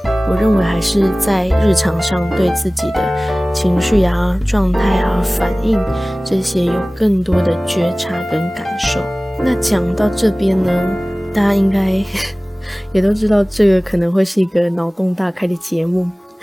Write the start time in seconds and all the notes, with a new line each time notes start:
0.04 A1 G4 C#5 E5
0.37 E4 G4 C#5
0.53 E3 A3 C#4 G4
1.00 E3 A3 C#4 G4
1.50 D2 A4 C5 E5
1.99 F5
2.31 D3 A3 C4 F4 F5
2.48 G5
2.79 E5
2.95 D2 A4 C5 F#5
3.28 F#4 A4 D5
3.76 D3 A3 C4 F#4
3.92 A1
4.41 G1
4.74 F3 A3 A#3 G4 A#5
4.91 D5 F5 A5
5.38 F3 A3 A#3 A#4 F5
5.73 G4 A#4 E5
5.87 C2 E3 A#3 C4 G4
6.66 E3 A#3 C4 G4
7.32 F2 D3 A3 C4 F4 A4 D5
7.64 D5
7.81 E5
8.13 F5
8.31 F5
8.65 G5
8.83 C2 A4 D5 F5
9.38 D3 A3 C4 F4
9.98 D3 A3 C4 F4
10.52 F2
10.61 F1 D3
10.68 A3 F5
10.77 F4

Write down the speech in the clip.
我认为还是在日常上对自己的。情绪啊、状态啊、反应这些有更多的觉察跟感受。那讲到这边呢，大家应该也都知道，这个可能会是一个脑洞大开的节目，